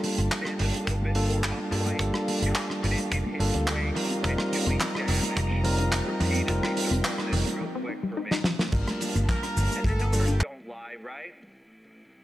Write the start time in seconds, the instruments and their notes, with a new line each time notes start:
Already playing: tine electric piano G3 A#3 D4 F4 A4, violin section G4 F5 A5
0.04 synth arpeggio sound F3, open hi-hat
0.18 fingered electric bass G1, synth arpeggio sound A#3, closed hi-hat
0.31 synth arpeggio sound F3, kick, clap, closed hi-hat
0.45 synth arpeggio sound D4, cross-stick
0.59 fingered electric bass G1, synth arpeggio sound F3, open hi-hat
0.74 synth arpeggio sound A3, closed hi-hat
0.87 fingered electric bass G1, synth arpeggio sound F3, kick, closed hi-hat
1.02 synth arpeggio sound A#3
1.15 synth arpeggio sound F3, tine electric piano G3 A#3 D4 F4 A4, open hi-hat
1.30 synth arpeggio sound D4, closed hi-hat
1.44 synth arpeggio sound F3, kick, clap, closed hi-hat
1.58 synth arpeggio sound A3
1.71 fingered electric bass G2, tine electric piano G3 A#3 D4 F4 A4, open hi-hat
1.86 synth arpeggio sound A#3, closed hi-hat
1.98 fingered electric bass G1, synth arpeggio sound F3, tine electric piano G3 A#3 D4 F4 A4, kick, closed hi-hat
2.14 synth arpeggio sound A3, cross-stick
2.28 synth arpeggio sound F3, open hi-hat
2.42 fingered electric bass G1, synth arpeggio sound A#3, closed hi-hat
2.55 synth arpeggio sound F3, kick, clap, closed hi-hat
2.70 synth arpeggio sound D4, cross-stick
2.84 fingered electric bass G1, synth arpeggio sound F3, open hi-hat
2.98 synth arpeggio sound A3, closed hi-hat
3.12 fingered electric bass F1, synth arpeggio sound F3, kick, closed hi-hat
3.26 synth arpeggio sound A#3, muted fingered electric bass stroke
3.39 fingered electric bass G1, synth arpeggio sound F3, tine electric piano G3 A#3 D4 F4 A4, open hi-hat
3.54 fingered electric bass D2, synth arpeggio sound D4, closed hi-hat
3.67 synth arpeggio sound F3, kick, clap, closed hi-hat
3.82 synth arpeggio sound A3
3.96 synth arpeggio sound F3, tine electric piano G3 C4 D#4 F4 A#4, violin section D#5 A#5, open hi-hat
4.10 synth arpeggio sound C4, closed hi-hat
4.23 fingered electric bass F1, synth arpeggio sound F3, tine electric piano G3 C4 D#4 F4 A#4, kick, closed hi-hat
4.38 synth arpeggio sound A#3, cross-stick
4.52 synth arpeggio sound F3, open hi-hat
4.66 fingered electric bass F1, synth arpeggio sound C4, closed hi-hat
4.80 synth arpeggio sound F3, kick, clap, closed hi-hat
4.95 synth arpeggio sound D#4, cross-stick
5.08 fingered electric bass F1, synth arpeggio sound F3, open hi-hat
5.23 synth arpeggio sound A#3, closed hi-hat
5.37 fingered electric bass F1, synth arpeggio sound F3, kick, closed hi-hat
5.51 synth arpeggio sound C4
5.64 synth arpeggio sound F3, tine electric piano G3 C4 D#4 F4 A#4, open hi-hat
5.78 synth arpeggio sound D#4, closed hi-hat
5.92 synth arpeggio sound F3, kick, clap, closed hi-hat
6.07 synth arpeggio sound A#3
6.20 fingered electric bass F2, synth arpeggio sound F3, tine electric piano G3 C4 D#4 F4 A#4, violin section G5, open hi-hat
6.34 synth arpeggio sound C4, closed hi-hat
6.47 fingered electric bass F1, synth arpeggio sound F3, tine electric piano G3 C4 D#4 F4 A#4, kick, closed hi-hat
6.63 synth arpeggio sound A#3, cross-stick
6.76 synth arpeggio sound F3, open hi-hat
6.91 fingered electric bass F1, synth arpeggio sound C4, closed hi-hat
7.05 synth arpeggio sound F3, kick, clap, closed hi-hat
7.18 synth arpeggio sound D#4, cross-stick
7.32 fingered electric bass F1, synth arpeggio sound F3, open hi-hat
7.47 synth arpeggio sound A#3, closed hi-hat
7.61 synth arpeggio sound F3
7.75 synth arpeggio sound C4
7.89 synth arpeggio sound D#4
8.03 synth arpeggio sound G3
8.17 synth arpeggio sound D#4
8.31 synth arpeggio sound D#4, snare
8.44 synth arpeggio sound F3, snare
8.59 synth arpeggio sound A#3, snare
8.72 fingered electric bass G1, synth arpeggio sound F3, tine electric piano G3 A#3 D4 F4 A#4, violin section A#3 G4 F5 A5, kick, closed hi-hat, crash, shaker
8.87 synth arpeggio sound A3, cross-stick, closed hi-hat
9.01 synth arpeggio sound F3, open hi-hat, shaker
9.16 fingered electric bass G1, synth arpeggio sound A#3, closed hi-hat, shaker
9.29 synth arpeggio sound F3, trumpet section A#4, kick, clap, closed hi-hat, shaker
9.43 synth arpeggio sound D4, cross-stick, closed hi-hat
9.57 fingered electric bass G1, synth arpeggio sound F3, open hi-hat, shaker
9.72 synth arpeggio sound A3, closed hi-hat, shaker
9.84 fingered electric bass G1, synth arpeggio sound F3, trumpet section A4, kick, closed hi-hat, shaker
9.99 synth arpeggio sound A#3, closed hi-hat
10.12 synth arpeggio sound F3, tine electric piano G3 A#3 D4 F4 A4, open hi-hat, shaker
10.27 synth arpeggio sound D4, trumpet section G4, closed hi-hat, shaker